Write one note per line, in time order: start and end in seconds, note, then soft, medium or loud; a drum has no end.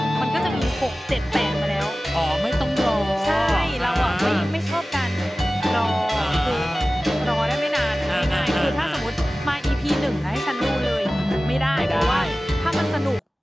0.00 0.60 A2 medium
0.00 0.62 A3 medium
0.00 0.22 C#4 medium
0.00 0.22 D#4 medium
0.00 0.22 A4 medium
0.00 0.60 F#5 medium
0.00 0.62 A5 loud
0.15 mid tom medium
0.37 0.54 C#4 medium
0.37 0.54 D#4 medium
0.37 0.55 G#4 medium
0.37 floor tom medium
0.50 floor tom medium
0.61 0.93 E1 medium
0.61 0.93 D4 medium
0.61 0.93 F#4 medium
0.61 0.93 G#4 loud
0.61 kick loud
0.61 crash loud
1.09 1.26 B1 medium
1.09 1.25 D4 medium
1.09 1.25 F#4 medium
1.09 1.25 G#4 loud
1.09 kick medium
1.09 ride medium
1.32 1.80 D2 medium
1.32 1.64 D4 medium
1.32 1.63 F#4 medium
1.32 1.64 G#4 medium
1.32 1.54 B4 medium
1.32 snare loud
1.32 ride loud
1.55 1.80 D5 medium
1.79 1.96 D4 medium
1.79 1.96 F#4 medium
1.79 1.96 G#4 medium
1.79 2.04 B4 medium
1.79 ride medium
2.04 2.36 C#2 loud
2.04 2.35 D4 medium
2.04 2.35 F#4 medium
2.04 2.35 B4 medium
2.04 2.29 E5 medium
2.04 ride medium
2.30 2.76 D5 medium
2.50 2.69 D2 medium
2.50 2.67 D4 medium
2.50 2.67 F#4 medium
2.50 2.67 B4 medium
2.50 kick medium
2.50 ride medium
2.75 3.08 C#2 medium
2.75 3.05 D4 medium
2.75 3.06 F#4 medium
2.75 3.06 G#4 medium
2.75 3.47 D5 loud
2.75 snare loud
2.75 ride medium
3.24 3.40 G#1 medium
3.24 3.40 D4 medium
3.24 3.39 F#4 medium
3.24 3.40 G#4 medium
3.24 ride medium
3.48 3.79 A1 medium
3.48 3.78 C#4 loud
3.48 3.78 G4 medium
3.48 3.79 B4 loud
3.48 kick loud
3.48 ride medium
3.95 4.12 E2 medium
3.95 4.12 C#4 medium
3.95 4.12 G4 medium
3.95 4.12 B4 medium
3.95 kick medium
3.95 ride medium
4.19 4.67 G2 medium
4.19 4.50 C#4 medium
4.19 4.49 G4 medium
4.19 4.50 B4 medium
4.19 snare loud
4.19 ride medium
4.66 4.83 C#4 medium
4.66 4.83 G4 medium
4.66 4.83 C#5 medium
4.66 ride medium
4.92 5.23 F#2 medium
4.92 5.21 C#4 medium
4.92 5.21 G4 medium
4.92 5.21 B4 medium
4.92 ride loud
5.17 snare soft
5.37 5.54 G2 medium
5.37 5.53 C#4 medium
5.37 5.53 G4 medium
5.37 5.53 B4 medium
5.37 5.62 F#5 loud
5.37 kick medium
5.37 ride medium
5.62 5.94 F#2 medium
5.62 5.91 C#4 medium
5.62 5.91 G4 medium
5.62 5.91 B4 loud
5.62 5.86 A5 medium
5.62 snare loud
5.62 ride medium
5.85 6.09 F#5 medium
6.09 6.26 C#2 medium
6.09 6.25 C#4 medium
6.09 6.26 G4 medium
6.09 6.25 A4 medium
6.09 6.33 E5 medium
6.09 ride medium
6.31 6.64 E1 medium
6.31 6.62 D4 medium
6.31 6.62 F#4 medium
6.31 6.63 G#4 loud
6.31 6.56 F#5 loud
6.31 kick loud
6.31 ride loud
6.51 6.75 G#5 medium
6.75 7.01 F#5 medium
6.80 6.96 B1 medium
6.80 6.96 D4 medium
6.80 6.96 F#4 medium
6.80 6.96 B4 medium
6.80 kick medium
6.80 ride medium
7.03 7.51 D2 medium
7.03 7.33 D4 medium
7.03 7.34 F#4 medium
7.03 7.34 G#4 medium
7.03 7.26 E5 medium
7.03 snare loud
7.03 ride medium
7.26 9.37 D5 loud
7.50 7.67 D4 medium
7.50 7.67 F#4 medium
7.50 7.67 G#4 medium
7.50 ride medium
7.75 8.07 C#2 loud
7.75 8.06 D4 medium
7.75 8.06 F#4 medium
7.75 8.06 G#4 medium
7.75 ride medium
8.00 snare soft
8.23 8.39 D2 medium
8.23 8.39 D4 medium
8.23 8.39 F#4 medium
8.23 8.39 B4 loud
8.23 kick medium
8.23 ride medium
8.46 8.77 C#2 medium
8.46 8.76 D4 loud
8.46 8.77 F#4 loud
8.46 8.76 G#4 loud
8.46 snare loud
8.46 ride medium
8.94 9.10 G#1 medium
8.94 9.11 D4 medium
8.94 9.10 F#4 medium
8.94 9.10 G#4 medium
8.94 ride medium
9.18 9.48 E1 medium
9.18 9.47 D4 loud
9.18 9.48 F#4 loud
9.18 9.48 G#4 loud
9.18 kick loud
9.18 ride medium
9.64 9.80 B1 medium
9.64 9.80 D4 medium
9.64 9.80 F#4 medium
9.64 9.80 B4 medium
9.64 kick medium
9.64 ride medium
9.87 10.35 D2 medium
9.87 10.18 D4 medium
9.87 10.18 F#4 medium
9.87 10.17 G#4 medium
9.87 snare loud
9.87 ride medium
10.33 10.50 D4 medium
10.33 10.50 F#4 medium
10.33 10.59 G4 medium
10.33 10.50 B4 medium
10.33 ride medium
10.58 10.91 C#2 loud
10.58 10.88 D4 medium
10.58 10.88 F#4 medium
10.58 10.88 G#4 medium
10.58 10.84 B4 medium
10.58 snare medium
10.83 11.07 D5 medium
11.05 11.22 D4 medium
11.05 11.22 F#4 medium
11.05 11.21 G#4 medium
11.05 11.77 E5 loud
11.05 high tom medium
11.09 11.24 D2 medium
11.18 high tom medium
11.28 11.61 C#2 medium
11.28 11.58 D4 medium
11.28 11.58 F#4 medium
11.28 11.58 G#4 medium
11.28 mid tom medium
11.75 11.93 G#1 medium
11.75 11.91 D4 medium
11.75 11.92 F#4 medium
11.75 11.92 B4 medium
11.75 floor tom loud
11.80 12.03 D5 medium
11.90 floor tom medium
12.00 12.32 A1 loud
12.00 12.30 C#4 medium
12.00 12.30 G4 medium
12.00 12.30 B4 loud
12.00 12.26 B4 loud
12.00 kick loud
12.00 ride loud
12.25 13.19 A4 loud
12.48 12.65 E2 medium
12.48 12.63 C#4 medium
12.48 12.64 G4 medium
12.48 12.64 B4 medium
12.48 kick medium
12.48 ride medium
12.72 13.18 G2 medium
12.72 13.02 C#4 medium
12.72 13.02 G4 medium
12.72 13.03 B4 medium
12.72 snare loud
12.72 ride loud